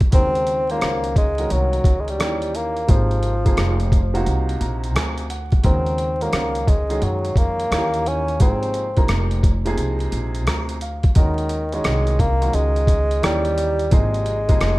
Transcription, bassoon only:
0.14 C4
0.71 A#3
1.18 G#3
1.52 F#3
2.00 G#3
2.09 G3
2.56 A#3
2.91 F3
5.65 C4
6.22 A#3
6.69 G#3
7.04 F#3
7.38 A#3
8.07 C#4
8.42 C4
11.17 D#3
11.74 G#3
12.21 A#3
12.55 G#3
13.24 G3
13.93 G#3

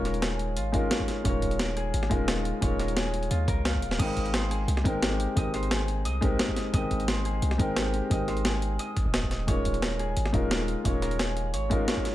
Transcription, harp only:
Already playing: F4 G#4 C#5
0.05 A#4
0.22 G#4
0.57 F4
0.91 C#5
1.25 C#5
1.59 A#4
1.77 G#4
2.28 F4
2.62 C#5
2.79 A#4
2.96 G#4
3.31 F4
3.48 A#4
3.65 F5
3.99 D#5
4.34 C5
4.51 G#4
5.02 G4
5.37 D#5
5.54 C5
5.71 G#4
6.05 D#5
6.39 D#5
6.74 D#5
7.08 C5
7.25 G#4
7.77 G4
8.11 D#5
8.28 C5
8.45 G#4
8.79 D#5
9.14 D#5
9.48 C#5
9.82 A#4
9.99 G#4
10.51 F4
10.85 C#5
11.02 A#4
11.20 G#4
11.54 C#5
11.88 C#5

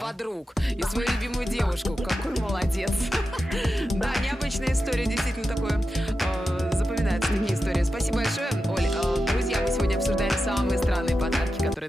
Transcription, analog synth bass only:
0.57 E1
0.82 E1
0.95 E1
1.08 E1
1.33 E1
1.46 E1
1.59 E1
1.85 E1
1.97 E1
2.11 B1
2.36 B1
2.49 B1
2.62 E1
2.88 E1
3.00 E1
3.13 E1
3.38 E2
3.51 E1
3.64 B1
3.90 E1
4.03 E1
4.16 E1
4.41 E1
4.54 E1
4.67 A1
4.93 A1
5.05 A1
5.18 A1
5.44 A1
5.57 A1
5.69 A1
5.95 A1
6.08 A1
6.21 E2
6.46 E2
6.59 E2
6.72 A1
6.98 A1
7.10 A1
7.23 A1
7.49 A2
7.62 A1
7.75 A1
8.00 A1
8.13 A1
8.26 A2
8.51 A2
8.64 A2
8.77 E1
9.03 E1
9.16 E1
9.28 E1
9.54 E1
9.67 E1
9.80 E1
10.05 E1
10.18 E1
10.31 B1
10.57 B1
10.70 B1
10.82 E1
11.08 E1
11.21 E1
11.34 E1
11.59 E2

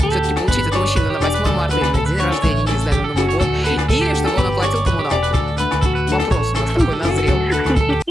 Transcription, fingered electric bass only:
Already playing: D2
0.49 G1
1.20 E1
1.46 D2
1.81 D2
2.43 A1
3.14 F#1
3.40 D2
3.76 D2
4.38 G1
5.11 E1
5.35 D2
5.73 D2
6.31 A1
7.03 F#1
7.29 D2
7.65 D2

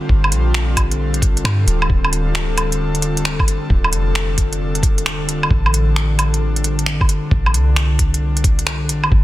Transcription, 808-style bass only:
0.09 G1
0.32 A#1
1.44 G2
1.67 D1
1.89 D1
3.70 D1
3.92 F1
5.28 D1
5.50 A1
7.31 A1
7.54 C2
8.89 A1
9.12 G1

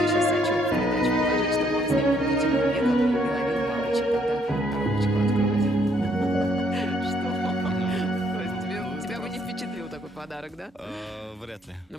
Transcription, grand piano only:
Already playing: G#2 D#3 B3 D#4 B4
0.14 D#5
0.43 B5
0.71 B1
1.01 B2
1.31 B3
1.60 D#4
1.89 C#2
2.20 C#3
2.49 A#3
2.81 C#4
3.13 F#4
3.45 A#4
3.79 C#5
4.13 F#5
4.49 C#2
4.86 G#2
5.24 B3
5.62 C#4
5.99 F#2
6.06 F#3
6.13 A#3
6.20 C#4
6.27 F#4
6.34 C#5

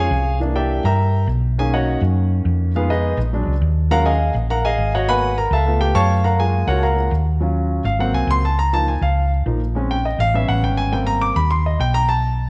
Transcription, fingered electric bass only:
0.11 C2
0.84 G2
1.27 B1
2.01 F#2
2.45 F2
3.17 A#1
3.47 C#2
3.61 D#2
4.34 A#1
4.78 G#1
5.51 C#2
5.95 F#2
6.67 C#2
7.11 D#2
7.84 G#1
8.13 C2
8.27 C#2
9.01 C#2
9.46 A#1
10.19 A1
10.49 A1
10.63 G#1
11.36 D#2
11.80 B1

